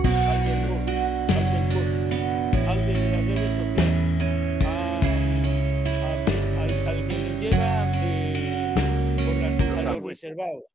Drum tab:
CC |x-----|------|------|------|
RD |-xxxxx|xxxxxx|xxxxxx|xxxxxx|
SD |---o--|---o--|---o--|---o--|
BD |o-----|o----o|o-----|o----o|